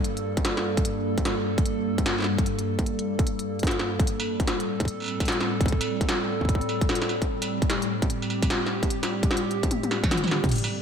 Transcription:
Already playing: ambient pad G2 G3 A#3 A4
0.04 closed hi-hat
0.17 closed hi-hat
0.37 kick, closed hi-hat
0.45 snare, closed hi-hat
0.57 snare
0.77 kick, closed hi-hat
0.85 closed hi-hat
1.18 kick, closed hi-hat
1.25 snare, closed hi-hat
1.58 kick, closed hi-hat
1.66 closed hi-hat
1.98 kick, closed hi-hat
2.06 snare, closed hi-hat
2.18 snare
2.20 snare
2.22 snare
2.24 snare
2.38 kick, closed hi-hat
2.46 closed hi-hat
2.59 closed hi-hat
2.79 kick, closed hi-hat
2.86 closed hi-hat
2.99 closed hi-hat
3.19 kick, closed hi-hat
3.27 closed hi-hat
3.39 closed hi-hat
3.59 kick, closed hi-hat
3.64 snare, closed hi-hat
3.67 closed hi-hat
3.79 snare
4.00 kick, closed hi-hat
4.07 ambient pad A2 G3 C4 A4, closed hi-hat
4.20 struck metal
4.40 kick, closed hi-hat
4.47 snare, closed hi-hat
4.60 closed hi-hat
4.80 kick, closed hi-hat
4.85 kick, closed hi-hat
5.00 struck metal
5.02 struck metal
5.04 struck metal
5.06 struck metal
5.08 struck metal
5.20 kick, closed hi-hat, struck metal
5.25 snare, closed hi-hat
5.28 closed hi-hat
5.32 closed hi-hat
5.41 snare
5.61 kick, closed hi-hat
5.66 kick, closed hi-hat
5.72 kick
5.81 closed hi-hat, struck metal
6.01 kick, closed hi-hat
6.09 snare, closed hi-hat
6.41 kick
6.45 kick, closed hi-hat
6.49 kick
6.55 kick
6.61 closed hi-hat
6.69 struck metal
6.81 kick, closed hi-hat
6.89 snare, struck metal
6.95 closed hi-hat
7.02 snare, struck metal
7.09 struck metal
7.22 kick, closed hi-hat
7.29 ambient pad G4
7.42 closed hi-hat, struck metal
7.62 kick, closed hi-hat
7.70 snare, closed hi-hat
7.82 closed hi-hat
8.02 kick, closed hi-hat
8.10 closed hi-hat
8.22 struck metal
8.30 struck metal
8.42 kick, closed hi-hat, struck metal
8.50 snare, closed hi-hat
8.66 snare
8.83 kick, closed hi-hat
8.90 closed hi-hat
9.03 snare, closed hi-hat, struck metal
9.23 kick, closed hi-hat
9.31 snare
9.37 closed hi-hat
9.51 closed hi-hat
9.63 kick, closed hi-hat
9.71 closed hi-hat, high tom
9.83 closed hi-hat, high tom
9.91 snare, struck metal
10.04 kick, closed hi-hat, mid tom, struck metal
10.11 snare, closed hi-hat, mid tom, struck metal
10.17 closed hi-hat
10.24 mid tom, struck metal
10.28 snare, struck metal
10.44 kick, closed hi-hat, mid tom
10.49 ambient pad G2 G3 A#3 A4, closed hi-hat
10.52 closed hi-hat, crash
10.56 closed hi-hat
10.58 closed hi-hat
10.64 struck metal

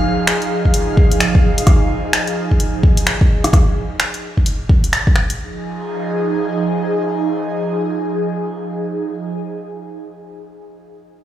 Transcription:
Already playing: analog synth pad F3 D#4 G#4, synth texture F5
0.27 finger snap, closed hi-hat
0.42 closed hi-hat
0.65 kick
0.74 closed hi-hat
0.97 kick
1.12 closed hi-hat
1.20 finger snap, closed hi-hat
1.35 kick
1.58 closed hi-hat
1.67 kick, cross-stick, closed hi-hat
2.13 finger snap, closed hi-hat
2.27 closed hi-hat
2.51 kick
2.60 closed hi-hat
2.83 kick
2.97 closed hi-hat
3.07 finger snap, closed hi-hat
3.21 kick
3.44 cross-stick, closed hi-hat
3.53 kick, cross-stick, closed hi-hat
4.00 finger snap, closed hi-hat
4.14 closed hi-hat
4.37 kick
4.46 closed hi-hat
4.69 kick
4.84 closed hi-hat
4.93 finger snap, closed hi-hat
5.07 kick
5.16 finger snap
5.30 closed hi-hat
5.39 analog synth pad F3 D#4 G#4

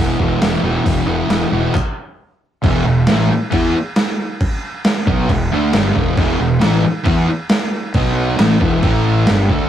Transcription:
Already playing: fingered electric bass E1, distorted electric guitar E2
0.00 distorted electric guitar B2 E3
0.19 fingered electric bass E1, distorted electric guitar E2 B2 E3, kick
0.41 fingered electric bass E1, distorted electric guitar E2 B2 E3, snare, open hi-hat
0.62 fingered electric bass E1, distorted electric guitar E2 B2 E3
0.84 fingered electric bass E1, distorted electric guitar E2 B2 E3, kick, open hi-hat
1.06 fingered electric bass E1, distorted electric guitar E2 B2 E3
1.27 fingered electric bass E1, distorted electric guitar E2 B2 E3, snare, open hi-hat
1.51 fingered electric bass E1, distorted electric guitar E2 B2 E3
1.75 kick, clap
2.62 fingered electric bass E1, distorted electric guitar E2 B2 E3, kick, crash
2.86 fingered electric bass E1, distorted electric guitar E2 B2
3.07 fingered electric bass A1, distorted electric guitar A2 E3 A3, snare, crash
3.19 snare
3.29 muted distorted electric guitar stroke, muted fingered electric bass stroke
3.51 fingered electric bass E2, distorted electric guitar E3 B3 E4, kick, crash
3.96 snare, crash
4.41 kick, crash
4.85 snare, crash
4.97 snare
5.07 fingered electric bass B1, distorted electric guitar B2 F#3 B3, kick
5.29 fingered electric bass E1, distorted electric guitar E2 B2, kick, crash
5.52 fingered electric bass D2, distorted electric guitar D3 A3 D4
5.73 fingered electric bass G1, distorted electric guitar G2 D3 G3, snare, crash
5.95 fingered electric bass E1, distorted electric guitar E2 B2 E3, kick
6.17 fingered electric bass E1, distorted electric guitar E2 B2 E3, kick, crash
6.40 fingered electric bass E1, distorted electric guitar E2 B2
6.60 fingered electric bass A1, distorted electric guitar A2 E3 A3, snare, crash
6.83 muted distorted electric guitar stroke, muted fingered electric bass stroke
7.04 fingered electric bass E2, distorted electric guitar E3 B3 E4, kick, crash
7.49 snare, crash
7.94 fingered electric bass B1, distorted electric guitar B2 F#3 B3, kick, crash
8.38 fingered electric bass A1, distorted electric guitar A2 E3 A3, snare, crash
8.60 fingered electric bass E1, distorted electric guitar E2 B2 E3, kick
8.83 fingered electric bass A1, distorted electric guitar A2 E3 A3, kick, crash
9.26 fingered electric bass G1, distorted electric guitar G2 D3 G3, snare, crash
9.50 fingered electric bass D2, distorted electric guitar D3 A3 D4, kick

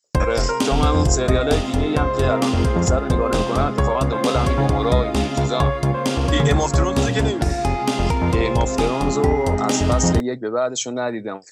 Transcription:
0.15 analog synth bass F1, analog synth pad C3 G#3 F4, grand piano C5, kick, closed hi-hat
0.37 analog synth bass F1, closed hi-hat
0.49 grand piano A#4
0.60 snare, closed hi-hat
0.71 analog synth bass F1
0.83 grand piano C5, kick, closed hi-hat
0.94 analog synth bass F2
1.05 analog synth bass F1, kick, closed hi-hat
1.28 analog synth bass F1, grand piano D#5, kick, closed hi-hat
1.51 analog synth bass F1, snare, closed hi-hat
1.74 analog synth bass F1, closed hi-hat
1.96 analog synth bass F1, grand piano C5, kick, closed hi-hat
2.19 analog synth bass F1, closed hi-hat
2.31 grand piano A#4
2.42 snare, closed hi-hat
2.53 analog synth bass F1
2.65 grand piano C5, kick, closed hi-hat
2.76 analog synth bass F2
2.87 analog synth bass F1, kick, closed hi-hat
3.10 analog synth bass F1, grand piano C5, kick, closed hi-hat
3.33 analog synth bass F1, snare, closed hi-hat
3.55 analog synth bass F1, closed hi-hat
3.78 analog synth bass C#2, analog synth pad C#3 F4, grand piano C#5, kick, closed hi-hat
4.01 analog synth bass C#2, closed hi-hat
4.12 grand piano C5
4.24 snare, closed hi-hat
4.35 analog synth bass C#2
4.46 grand piano C#5, kick, closed hi-hat
4.58 analog synth bass C#3
4.69 analog synth bass C#2, kick, closed hi-hat
4.92 analog synth bass C#2, grand piano D#5, kick, closed hi-hat
5.14 analog synth bass C#2, snare, closed hi-hat
5.37 analog synth bass C#2, closed hi-hat
5.60 analog synth bass C#2, analog synth pad C#3 A#3, grand piano C#5, kick, closed hi-hat
5.83 analog synth bass C#2, closed hi-hat
5.94 grand piano C5
6.06 snare, closed hi-hat
6.17 analog synth bass C#2
6.28 grand piano C#5, kick, closed hi-hat
6.40 analog synth bass C#3, mid tom
6.51 analog synth bass C#2, kick, closed hi-hat
6.74 analog synth bass C#2, grand piano C#5, kick, closed hi-hat
6.96 analog synth bass C#2, snare, closed hi-hat
7.08 mid tom
7.19 analog synth bass C#2, closed hi-hat
7.42 analog synth bass F1, analog synth pad C3 G#3 F4, clean electric guitar F4, kick, closed hi-hat, crash
7.65 analog synth bass F1, clean electric guitar G#4, closed hi-hat
7.88 snare, closed hi-hat
7.99 analog synth bass F1
8.10 clean electric guitar A#4, kick, closed hi-hat
8.21 analog synth bass F2
8.33 analog synth bass F1, clean electric guitar C5, kick, closed hi-hat
8.55 analog synth bass F1, kick, closed hi-hat
8.78 analog synth bass F1, clean electric guitar G#4, snare, closed hi-hat
9.01 analog synth bass F1, closed hi-hat
9.24 analog synth bass F1, analog synth pad D#4, clean electric guitar G#4, kick, closed hi-hat
9.46 analog synth bass F1, closed hi-hat
9.69 snare, closed hi-hat
9.81 analog synth bass F1
9.92 kick, closed hi-hat
10.03 analog synth bass F2
10.15 analog synth bass F1, kick, closed hi-hat

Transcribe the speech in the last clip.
آره. چون من اون سریال های دیگه ای هم که الان رو بورسه رو نگاه نمی‌کنم اتفاقا دنبال همین گومورا و اینجور چیزا. گیم آف ترونز که نمی‌بینی؟ Game of Thrones رو از فصل یک به بعدشون ندیدم.